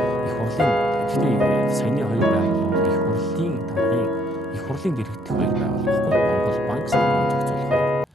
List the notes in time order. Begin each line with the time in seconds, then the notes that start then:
Already playing: C#2 G#2 B2 D#3 F3 G#4 B4 C#5 D#5
0.60 G#4 B4 F5
1.14 C#3 F3 G#3 B3 C#4
1.40 G#4 B4 D#5
2.18 F#2 E3 G#3 C#5
2.22 A#3 E4 A#4 D#5
2.72 C#4 E4 A#4
3.77 E4 A#4 C#5
5.30 C#2 G#2
5.34 F3
5.39 B2 D#4
5.87 C#5
6.11 G#4 B4 D#5
6.92 C#3 G#3 B3 C#4 F4 G#4 B4 F5
7.71 G#4 B4 D#5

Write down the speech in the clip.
их хурлын гэхдээ саяны хоёр байгууллага бол их хурлын даргын их хурлын дэргэдэх хоёр байгууллага байхгүй Монгол банк санхүүгийн зохицуулахаараа